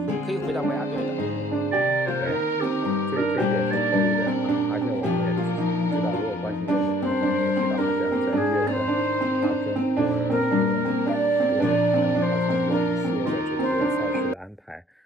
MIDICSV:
0, 0, Header, 1, 6, 480
1, 0, Start_track
1, 0, Tempo, 548948
1, 68, Time_signature, 3, 2, 24, 8
1, 12535, End_track
2, 0, Start_track
2, 0, Title_t, "Flute"
2, 0, Program_c, 0, 73
2, 6143, Note_on_c, 0, 72, 97
2, 6802, Note_on_c, 0, 70, 87
2, 6815, Note_off_c, 0, 72, 0
2, 7284, Note_off_c, 0, 70, 0
2, 7284, Note_on_c, 0, 70, 77
2, 7320, Note_on_c, 0, 68, 84
2, 7329, Note_off_c, 0, 70, 0
2, 7586, Note_on_c, 0, 74, 81
2, 7599, Note_off_c, 0, 68, 0
2, 7627, Note_on_c, 0, 72, 88
2, 7636, Note_off_c, 0, 74, 0
2, 8538, Note_off_c, 0, 72, 0
2, 9016, Note_on_c, 0, 70, 93
2, 9691, Note_on_c, 0, 77, 89
2, 9704, Note_off_c, 0, 70, 0
2, 9728, Note_on_c, 0, 74, 97
2, 9737, Note_off_c, 0, 77, 0
2, 10162, Note_off_c, 0, 74, 0
2, 10171, Note_on_c, 0, 74, 90
2, 10649, Note_off_c, 0, 74, 0
2, 10649, Note_on_c, 0, 74, 78
2, 10686, Note_on_c, 0, 72, 84
2, 10695, Note_off_c, 0, 74, 0
2, 11116, Note_off_c, 0, 72, 0
2, 11121, Note_on_c, 0, 70, 67
2, 11477, Note_off_c, 0, 70, 0
2, 11912, Note_on_c, 0, 72, 78
2, 12535, Note_off_c, 0, 72, 0
2, 12535, End_track
3, 0, Start_track
3, 0, Title_t, "Clarinet"
3, 0, Program_c, 1, 71
3, 1502, Note_on_c, 1, 74, 104
3, 1803, Note_on_c, 1, 72, 87
3, 1816, Note_off_c, 1, 74, 0
3, 1976, Note_on_c, 1, 70, 90
3, 1989, Note_off_c, 1, 72, 0
3, 2279, Note_on_c, 1, 67, 100
3, 2292, Note_off_c, 1, 70, 0
3, 2766, Note_on_c, 1, 70, 94
3, 2779, Note_off_c, 1, 67, 0
3, 2950, Note_on_c, 1, 72, 95
3, 2963, Note_off_c, 1, 70, 0
3, 3246, Note_on_c, 1, 74, 92
3, 3260, Note_off_c, 1, 72, 0
3, 3729, Note_off_c, 1, 74, 0
3, 11590, Note_on_c, 1, 65, 89
3, 12037, Note_off_c, 1, 65, 0
3, 12065, Note_on_c, 1, 63, 80
3, 12535, Note_off_c, 1, 63, 0
3, 12535, End_track
4, 0, Start_track
4, 0, Title_t, "String section"
4, 0, Program_c, 2, 48
4, 73, Note_on_c, 2, 53, 64
4, 76, Note_on_c, 2, 62, 63
4, 79, Note_on_c, 2, 72, 70
4, 1500, Note_off_c, 2, 53, 0
4, 1502, Note_off_c, 2, 62, 0
4, 1503, Note_off_c, 2, 72, 0
4, 1509, Note_on_c, 2, 60, 56
4, 1512, Note_on_c, 2, 51, 62
4, 1514, Note_on_c, 2, 70, 79
4, 2939, Note_off_c, 2, 60, 0
4, 2941, Note_off_c, 2, 51, 0
4, 2942, Note_off_c, 2, 70, 0
4, 2955, Note_on_c, 2, 70, 75
4, 2961, Note_on_c, 2, 62, 63
4, 2962, Note_on_c, 2, 55, 67
4, 2966, Note_on_c, 2, 46, 64
4, 4383, Note_off_c, 2, 70, 0
4, 4386, Note_off_c, 2, 55, 0
4, 4388, Note_off_c, 2, 46, 0
4, 4409, Note_on_c, 2, 53, 71
4, 4411, Note_on_c, 2, 70, 70
4, 5812, Note_off_c, 2, 62, 0
4, 5828, Note_off_c, 2, 70, 0
4, 5829, Note_off_c, 2, 53, 0
4, 5835, Note_on_c, 2, 62, 66
4, 5838, Note_on_c, 2, 70, 73
4, 5840, Note_on_c, 2, 55, 67
4, 7262, Note_off_c, 2, 62, 0
4, 7263, Note_off_c, 2, 70, 0
4, 7264, Note_off_c, 2, 55, 0
4, 7288, Note_on_c, 2, 63, 65
4, 7292, Note_on_c, 2, 72, 67
4, 7293, Note_on_c, 2, 56, 62
4, 8707, Note_off_c, 2, 63, 0
4, 8709, Note_off_c, 2, 56, 0
4, 8709, Note_off_c, 2, 72, 0
4, 8711, Note_on_c, 2, 70, 75
4, 8714, Note_on_c, 2, 55, 63
4, 8719, Note_on_c, 2, 46, 69
4, 8720, Note_on_c, 2, 62, 67
4, 10139, Note_off_c, 2, 55, 0
4, 10141, Note_off_c, 2, 46, 0
4, 10149, Note_on_c, 2, 53, 72
4, 11566, Note_off_c, 2, 62, 0
4, 11575, Note_off_c, 2, 53, 0
4, 11585, Note_on_c, 2, 55, 67
4, 11588, Note_on_c, 2, 63, 62
4, 12535, Note_off_c, 2, 55, 0
4, 12535, Note_off_c, 2, 63, 0
4, 12535, Note_off_c, 2, 70, 0
4, 12535, End_track
5, 0, Start_track
5, 0, Title_t, "Upright piano"
5, 0, Program_c, 3, 0
5, 69, Note_on_c, 3, 68, 78
5, 359, Note_off_c, 3, 68, 0
5, 364, Note_on_c, 3, 65, 61
5, 546, Note_off_c, 3, 65, 0
5, 550, Note_on_c, 3, 62, 76
5, 839, Note_on_c, 3, 60, 58
5, 840, Note_off_c, 3, 62, 0
5, 1024, Note_off_c, 3, 60, 0
5, 1031, Note_on_c, 3, 63, 73
5, 1321, Note_off_c, 3, 63, 0
5, 1323, Note_on_c, 3, 62, 67
5, 1507, Note_off_c, 3, 62, 0
5, 1512, Note_on_c, 3, 67, 96
5, 1802, Note_off_c, 3, 67, 0
5, 1807, Note_on_c, 3, 65, 76
5, 1988, Note_on_c, 3, 63, 79
5, 1989, Note_off_c, 3, 65, 0
5, 2281, Note_off_c, 3, 63, 0
5, 2292, Note_on_c, 3, 60, 61
5, 2469, Note_on_c, 3, 63, 74
5, 2472, Note_off_c, 3, 60, 0
5, 2762, Note_off_c, 3, 63, 0
5, 2771, Note_on_c, 3, 62, 68
5, 2952, Note_off_c, 3, 62, 0
5, 2955, Note_on_c, 3, 67, 97
5, 3245, Note_off_c, 3, 67, 0
5, 3251, Note_on_c, 3, 63, 70
5, 3432, Note_off_c, 3, 63, 0
5, 3432, Note_on_c, 3, 62, 80
5, 3724, Note_off_c, 3, 62, 0
5, 3729, Note_on_c, 3, 60, 73
5, 3911, Note_off_c, 3, 60, 0
5, 3920, Note_on_c, 3, 62, 82
5, 4208, Note_off_c, 3, 62, 0
5, 4208, Note_on_c, 3, 60, 64
5, 4391, Note_off_c, 3, 60, 0
5, 4398, Note_on_c, 3, 67, 86
5, 4687, Note_off_c, 3, 67, 0
5, 4694, Note_on_c, 3, 65, 75
5, 4874, Note_off_c, 3, 65, 0
5, 4876, Note_on_c, 3, 63, 83
5, 5166, Note_off_c, 3, 63, 0
5, 5171, Note_on_c, 3, 62, 63
5, 5353, Note_off_c, 3, 62, 0
5, 5356, Note_on_c, 3, 65, 72
5, 5646, Note_off_c, 3, 65, 0
5, 5656, Note_on_c, 3, 63, 67
5, 5836, Note_off_c, 3, 63, 0
5, 5843, Note_on_c, 3, 62, 93
5, 6130, Note_off_c, 3, 62, 0
5, 6143, Note_on_c, 3, 60, 70
5, 6316, Note_on_c, 3, 62, 75
5, 6319, Note_off_c, 3, 60, 0
5, 6606, Note_off_c, 3, 62, 0
5, 6617, Note_on_c, 3, 60, 69
5, 6796, Note_off_c, 3, 60, 0
5, 6803, Note_on_c, 3, 62, 73
5, 7090, Note_off_c, 3, 62, 0
5, 7099, Note_on_c, 3, 60, 71
5, 7277, Note_off_c, 3, 60, 0
5, 7282, Note_on_c, 3, 62, 85
5, 7569, Note_off_c, 3, 62, 0
5, 7578, Note_on_c, 3, 60, 63
5, 7756, Note_off_c, 3, 60, 0
5, 7760, Note_on_c, 3, 62, 80
5, 8048, Note_off_c, 3, 62, 0
5, 8048, Note_on_c, 3, 60, 67
5, 8231, Note_off_c, 3, 60, 0
5, 8236, Note_on_c, 3, 62, 73
5, 8525, Note_off_c, 3, 62, 0
5, 8531, Note_on_c, 3, 60, 72
5, 8712, Note_off_c, 3, 60, 0
5, 8715, Note_on_c, 3, 62, 99
5, 9004, Note_on_c, 3, 60, 76
5, 9005, Note_off_c, 3, 62, 0
5, 9188, Note_off_c, 3, 60, 0
5, 9190, Note_on_c, 3, 62, 78
5, 9482, Note_off_c, 3, 62, 0
5, 9485, Note_on_c, 3, 60, 68
5, 9669, Note_off_c, 3, 60, 0
5, 9671, Note_on_c, 3, 62, 77
5, 9962, Note_off_c, 3, 62, 0
5, 9966, Note_on_c, 3, 60, 72
5, 10143, Note_on_c, 3, 62, 93
5, 10148, Note_off_c, 3, 60, 0
5, 10436, Note_on_c, 3, 60, 77
5, 10438, Note_off_c, 3, 62, 0
5, 10623, Note_off_c, 3, 60, 0
5, 10625, Note_on_c, 3, 62, 82
5, 10918, Note_off_c, 3, 62, 0
5, 10924, Note_on_c, 3, 60, 65
5, 11107, Note_off_c, 3, 60, 0
5, 11107, Note_on_c, 3, 62, 74
5, 11399, Note_off_c, 3, 62, 0
5, 11405, Note_on_c, 3, 60, 64
5, 11587, Note_off_c, 3, 60, 0
5, 11589, Note_on_c, 3, 63, 87
5, 11880, Note_off_c, 3, 63, 0
5, 11882, Note_on_c, 3, 60, 70
5, 12065, Note_off_c, 3, 60, 0
5, 12074, Note_on_c, 3, 62, 79
5, 12362, Note_off_c, 3, 62, 0
5, 12366, Note_on_c, 3, 60, 65
5, 12535, Note_off_c, 3, 60, 0
5, 12535, End_track
6, 0, Start_track
6, 0, Title_t, "Steel-string acoustic guitar"
6, 0, Program_c, 4, 25
6, 67, Note_on_c, 4, 50, 64
6, 74, Note_on_c, 4, 56, 52
6, 81, Note_on_c, 4, 60, 54
6, 85, Note_on_c, 4, 65, 53
6, 95, Note_on_c, 4, 68, 58
6, 365, Note_off_c, 4, 60, 0
6, 369, Note_on_c, 4, 60, 52
6, 537, Note_off_c, 4, 56, 0
6, 547, Note_on_c, 4, 56, 56
6, 845, Note_off_c, 4, 65, 0
6, 856, Note_on_c, 4, 65, 61
6, 1034, Note_off_c, 4, 68, 0
6, 1035, Note_on_c, 4, 44, 60
6, 1045, Note_on_c, 4, 68, 61
6, 1489, Note_off_c, 4, 50, 0
6, 1489, Note_off_c, 4, 56, 0
6, 1492, Note_off_c, 4, 44, 0
6, 1492, Note_off_c, 4, 60, 0
6, 1495, Note_off_c, 4, 65, 0
6, 1497, Note_off_c, 4, 68, 0
6, 1522, Note_on_c, 4, 48, 65
6, 1821, Note_on_c, 4, 58, 53
6, 1998, Note_off_c, 4, 48, 0
6, 2000, Note_on_c, 4, 51, 60
6, 2307, Note_on_c, 4, 63, 60
6, 2483, Note_off_c, 4, 63, 0
6, 2485, Note_on_c, 4, 43, 63
6, 2492, Note_on_c, 4, 63, 53
6, 2938, Note_off_c, 4, 43, 0
6, 2942, Note_off_c, 4, 63, 0
6, 2958, Note_off_c, 4, 51, 0
6, 2966, Note_on_c, 4, 46, 63
6, 2971, Note_on_c, 4, 55, 57
6, 2975, Note_off_c, 4, 58, 0
6, 2978, Note_on_c, 4, 58, 56
6, 2986, Note_on_c, 4, 62, 53
6, 2990, Note_on_c, 4, 67, 61
6, 3259, Note_off_c, 4, 58, 0
6, 3263, Note_on_c, 4, 58, 62
6, 3427, Note_off_c, 4, 55, 0
6, 3438, Note_on_c, 4, 55, 61
6, 3739, Note_off_c, 4, 62, 0
6, 3743, Note_on_c, 4, 62, 61
6, 3911, Note_off_c, 4, 46, 0
6, 3914, Note_off_c, 4, 67, 0
6, 3921, Note_on_c, 4, 46, 56
6, 3927, Note_on_c, 4, 67, 64
6, 4376, Note_off_c, 4, 55, 0
6, 4377, Note_off_c, 4, 46, 0
6, 4379, Note_off_c, 4, 67, 0
6, 4398, Note_on_c, 4, 46, 68
6, 4404, Note_on_c, 4, 53, 61
6, 4406, Note_off_c, 4, 58, 0
6, 4410, Note_on_c, 4, 58, 54
6, 4413, Note_off_c, 4, 62, 0
6, 4416, Note_on_c, 4, 62, 60
6, 4422, Note_on_c, 4, 65, 73
6, 4690, Note_off_c, 4, 58, 0
6, 4700, Note_on_c, 4, 58, 56
6, 4867, Note_off_c, 4, 53, 0
6, 4878, Note_on_c, 4, 53, 65
6, 5171, Note_off_c, 4, 62, 0
6, 5181, Note_on_c, 4, 62, 62
6, 5355, Note_off_c, 4, 65, 0
6, 5358, Note_off_c, 4, 46, 0
6, 5358, Note_on_c, 4, 41, 63
6, 5366, Note_on_c, 4, 65, 68
6, 5815, Note_off_c, 4, 41, 0
6, 5816, Note_off_c, 4, 53, 0
6, 5819, Note_off_c, 4, 58, 0
6, 5819, Note_off_c, 4, 62, 0
6, 5820, Note_off_c, 4, 65, 0
6, 5836, Note_on_c, 4, 43, 61
6, 5843, Note_on_c, 4, 55, 52
6, 5848, Note_on_c, 4, 58, 55
6, 5854, Note_on_c, 4, 62, 54
6, 5863, Note_on_c, 4, 67, 57
6, 6131, Note_off_c, 4, 62, 0
6, 6141, Note_on_c, 4, 62, 53
6, 6310, Note_off_c, 4, 55, 0
6, 6321, Note_on_c, 4, 55, 56
6, 6611, Note_off_c, 4, 58, 0
6, 6622, Note_on_c, 4, 58, 58
6, 6798, Note_off_c, 4, 67, 0
6, 6809, Note_on_c, 4, 67, 62
6, 7093, Note_off_c, 4, 58, 0
6, 7104, Note_on_c, 4, 58, 51
6, 7254, Note_off_c, 4, 43, 0
6, 7257, Note_off_c, 4, 55, 0
6, 7259, Note_off_c, 4, 62, 0
6, 7260, Note_off_c, 4, 58, 0
6, 7261, Note_off_c, 4, 67, 0
6, 7277, Note_on_c, 4, 44, 72
6, 7583, Note_on_c, 4, 63, 65
6, 7766, Note_on_c, 4, 51, 54
6, 8060, Note_on_c, 4, 60, 57
6, 8230, Note_off_c, 4, 63, 0
6, 8241, Note_on_c, 4, 63, 56
6, 8525, Note_off_c, 4, 60, 0
6, 8536, Note_on_c, 4, 60, 52
6, 8696, Note_off_c, 4, 60, 0
6, 8696, Note_off_c, 4, 63, 0
6, 8715, Note_off_c, 4, 44, 0
6, 8719, Note_on_c, 4, 46, 72
6, 8721, Note_off_c, 4, 51, 0
6, 9018, Note_on_c, 4, 62, 55
6, 9194, Note_on_c, 4, 55, 60
6, 9493, Note_on_c, 4, 58, 56
6, 9680, Note_on_c, 4, 67, 60
6, 9970, Note_off_c, 4, 58, 0
6, 9974, Note_on_c, 4, 58, 52
6, 10132, Note_off_c, 4, 55, 0
6, 10134, Note_off_c, 4, 46, 0
6, 10135, Note_off_c, 4, 67, 0
6, 10136, Note_off_c, 4, 62, 0
6, 10154, Note_on_c, 4, 46, 72
6, 10160, Note_on_c, 4, 53, 56
6, 10163, Note_off_c, 4, 58, 0
6, 10167, Note_on_c, 4, 58, 64
6, 10174, Note_on_c, 4, 62, 53
6, 10180, Note_on_c, 4, 65, 67
6, 10444, Note_off_c, 4, 62, 0
6, 10454, Note_on_c, 4, 62, 52
6, 10622, Note_off_c, 4, 53, 0
6, 10632, Note_on_c, 4, 53, 53
6, 10929, Note_off_c, 4, 58, 0
6, 10933, Note_on_c, 4, 58, 57
6, 11111, Note_off_c, 4, 65, 0
6, 11121, Note_on_c, 4, 65, 60
6, 11410, Note_off_c, 4, 58, 0
6, 11420, Note_on_c, 4, 58, 51
6, 11569, Note_off_c, 4, 53, 0
6, 11570, Note_off_c, 4, 46, 0
6, 11573, Note_off_c, 4, 62, 0
6, 11574, Note_off_c, 4, 65, 0
6, 11576, Note_off_c, 4, 58, 0
6, 11596, Note_on_c, 4, 39, 68
6, 11602, Note_on_c, 4, 51, 61
6, 11609, Note_on_c, 4, 58, 59
6, 11614, Note_on_c, 4, 63, 56
6, 11621, Note_on_c, 4, 67, 68
6, 11886, Note_off_c, 4, 63, 0
6, 11890, Note_on_c, 4, 63, 54
6, 12066, Note_off_c, 4, 51, 0
6, 12076, Note_on_c, 4, 51, 57
6, 12362, Note_off_c, 4, 58, 0
6, 12372, Note_on_c, 4, 58, 57
6, 12535, Note_off_c, 4, 39, 0
6, 12535, Note_off_c, 4, 51, 0
6, 12535, Note_off_c, 4, 58, 0
6, 12535, Note_off_c, 4, 63, 0
6, 12535, Note_off_c, 4, 67, 0
6, 12535, End_track
0, 0, End_of_file